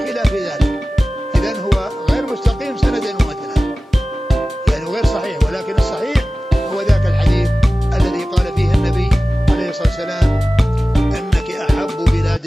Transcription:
0.00 0.61 D5 medium
0.06 closed hi-hat soft
0.25 kick loud
0.25 cross-stick loud
0.25 closed hi-hat loud
0.60 0.73 D4 medium
0.60 0.74 G4 medium
0.60 0.74 A#4 medium
0.60 0.99 D5 medium
0.60 kick loud
0.60 closed hi-hat medium
0.98 1.75 C5 loud
0.98 kick loud
0.98 closed hi-hat medium
1.34 1.47 D4 medium
1.34 1.48 F4 medium
1.34 1.48 A#4 medium
1.34 kick medium
1.34 closed hi-hat medium
1.54 closed hi-hat medium
1.72 2.31 A#4 medium
1.72 kick loud
1.72 cross-stick loud
1.72 closed hi-hat medium
1.90 closed hi-hat soft
2.08 2.21 D4 medium
2.08 2.22 F4 medium
2.08 2.22 A#4 medium
2.08 kick medium
2.08 closed hi-hat medium
2.28 3.62 G4 medium
2.28 closed hi-hat medium
2.45 kick loud
2.45 closed hi-hat medium
2.65 closed hi-hat soft
2.83 2.95 D4 medium
2.83 2.96 F4 medium
2.83 2.96 A#4 medium
2.83 kick medium
2.83 closed hi-hat medium
3.01 cross-stick medium
3.01 closed hi-hat medium
3.19 kick loud
3.19 cross-stick loud
3.19 closed hi-hat loud
3.56 3.69 D4 medium
3.56 3.70 F4 medium
3.56 3.70 A#4 medium
3.56 3.74 D5 medium
3.56 kick medium
3.56 closed hi-hat medium
3.93 4.70 C5 loud
3.93 kick loud
3.93 closed hi-hat medium
4.30 4.43 E4 medium
4.30 4.44 G4 medium
4.30 4.44 C5 medium
4.30 kick medium
4.30 closed hi-hat medium
4.50 closed hi-hat medium
4.67 5.44 A#4 medium
4.67 kick loud
4.67 cross-stick loud
4.67 closed hi-hat medium
4.86 closed hi-hat medium
5.03 5.16 E4 medium
5.03 5.17 G4 medium
5.03 5.17 C5 medium
5.03 kick medium
5.03 closed hi-hat medium
5.24 closed hi-hat soft
5.40 6.12 A4 medium
5.40 kick loud
5.40 closed hi-hat medium
5.60 closed hi-hat soft
5.77 5.91 E4 medium
5.77 5.91 G4 medium
5.77 5.92 C5 medium
5.77 kick medium
5.77 closed hi-hat medium
5.97 closed hi-hat medium
6.15 6.92 C5 medium
6.15 kick loud
6.15 cross-stick loud
6.15 closed hi-hat medium
6.51 6.65 E4 medium
6.51 6.65 G4 medium
6.51 6.65 C5 medium
6.51 kick medium
6.51 open hi-hat medium
6.89 7.24 G1 loud
6.89 7.66 D5 loud
6.89 kick medium
6.89 closed hi-hat medium
7.26 7.62 A1 medium
7.26 7.39 D4 medium
7.26 7.39 G4 medium
7.26 7.39 A#4 medium
7.26 kick medium
7.26 closed hi-hat medium
7.45 closed hi-hat medium
7.63 7.98 A#1 medium
7.63 8.02 G4 medium
7.63 kick loud
7.63 cross-stick loud
7.63 closed hi-hat medium
7.81 closed hi-hat medium
8.00 8.13 D4 medium
8.00 8.39 F4 medium
8.00 8.13 G4 medium
8.00 8.14 A#4 medium
8.00 kick medium
8.00 closed hi-hat medium
8.19 closed hi-hat medium
8.36 9.14 G4 medium
8.36 kick loud
8.36 closed hi-hat medium
8.57 8.74 G1 medium
8.57 closed hi-hat soft
8.74 9.09 A#1 medium
8.74 8.87 D4 medium
8.74 8.87 G4 medium
8.74 8.87 A#4 medium
8.74 kick loud
8.74 closed hi-hat medium
8.93 closed hi-hat medium
9.11 9.46 A#1 medium
9.11 9.88 D5 medium
9.11 kick loud
9.11 cross-stick loud
9.11 closed hi-hat medium
9.48 9.61 D4 medium
9.48 9.61 G4 medium
9.48 9.61 A#4 medium
9.48 kick loud
9.48 closed hi-hat medium
9.85 10.62 E5 loud
9.85 kick medium
9.85 closed hi-hat medium
10.21 10.57 G1 medium
10.21 10.34 D4 medium
10.21 10.35 G4 medium
10.21 10.35 A#4 medium
10.21 kick medium
10.21 closed hi-hat medium
10.41 closed hi-hat medium
10.59 11.12 A#1 medium
10.59 10.94 A4 medium
10.59 kick loud
10.59 cross-stick loud
10.59 closed hi-hat medium
10.78 closed hi-hat medium
10.95 11.08 D4 medium
10.95 11.08 G4 medium
10.95 11.31 G4 medium
10.95 11.09 A#4 medium
10.95 kick medium
10.95 closed hi-hat medium
11.15 closed hi-hat soft
11.32 12.37 A4 medium
11.32 kick loud
11.32 closed hi-hat medium
11.51 closed hi-hat soft
11.69 11.82 D4 medium
11.69 11.82 G4 medium
11.69 11.83 A#4 loud
11.69 kick medium
11.69 closed hi-hat medium
11.88 cross-stick medium
11.88 closed hi-hat medium
12.06 12.37 G1 medium
12.06 kick loud
12.06 cross-stick loud
12.06 closed hi-hat medium

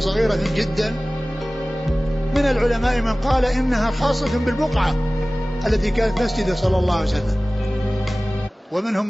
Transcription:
0.00 1.84 D#1 loud
0.00 0.20 D#3 loud
0.00 3.30 D#3 medium
0.00 6.61 D#3 medium
0.00 0.21 A#3 medium
0.00 1.39 C#4 medium
0.00 3.27 C#4 medium
0.00 0.22 G4 medium
0.00 3.27 G4 medium
0.00 1.90 C#5 loud
0.20 1.42 D#3 medium
0.20 1.43 A#3 medium
0.20 1.44 G4 medium
0.24 1.44 C5 medium
0.46 cross-stick loud
1.40 3.41 C#4 medium
1.40 1.87 G4 medium
1.40 2.36 A#4 medium
1.86 2.34 D#1 loud
1.86 3.26 D#3 medium
1.86 3.27 A#3 medium
1.86 3.41 G4 medium
1.86 3.28 G4 medium
1.86 kick medium
1.90 3.28 C#5 medium
2.36 2.82 D#1 loud
2.36 2.60 G#4 medium
2.36 cross-stick loud
2.60 3.41 A#4 medium
2.84 3.29 D#1 loud
3.31 4.28 D#1 loud
3.31 6.81 D#3 medium
3.31 6.61 B3 medium
3.31 6.61 A#4 medium
3.31 kick loud
3.79 5.20 B3 medium
4.00 4.53 D#3 medium
4.00 4.54 B3 medium
4.00 4.55 A#4 medium
4.05 4.56 C#5 medium
4.26 4.52 D#2 medium
4.26 cross-stick loud
4.50 4.73 D#1 medium
4.72 5.65 D#1 loud
4.72 5.42 D#3 medium
4.72 5.43 B3 medium
4.72 5.44 A#4 medium
4.72 kick loud
4.76 5.45 C#5 medium
5.21 6.74 B3 medium
5.21 5.68 F#4 medium
5.21 6.16 A#4 medium
5.69 6.61 D#1 medium
5.69 6.74 F#4 medium
5.69 kick medium
5.93 6.16 F#5 medium
5.93 6.16 A#5 medium
6.17 6.74 A#4 medium
6.17 6.40 D#5 medium
6.17 6.39 F5 medium
6.17 6.40 F#5 medium
6.17 cross-stick loud
6.41 6.86 B4 medium
6.41 7.08 D#5 medium
6.62 6.87 D#2 loud
6.62 7.59 G#2 medium
6.62 7.11 G#2 medium
6.62 8.49 C3 medium
6.62 7.59 G#3 medium
6.62 8.49 C4 medium
6.62 8.49 G4 medium
6.62 7.60 G4 medium
6.62 kick medium
6.67 7.61 C5 medium
6.88 7.11 G#1 loud
6.88 kick medium
7.12 8.49 G#1 loud
7.12 8.49 G#2 medium
7.12 kick loud
7.60 8.49 G3 medium
7.81 8.49 G#2 medium
7.81 8.49 G#3 medium
7.81 8.49 G4 medium
7.86 8.49 D#5 medium
8.07 cross-stick loud

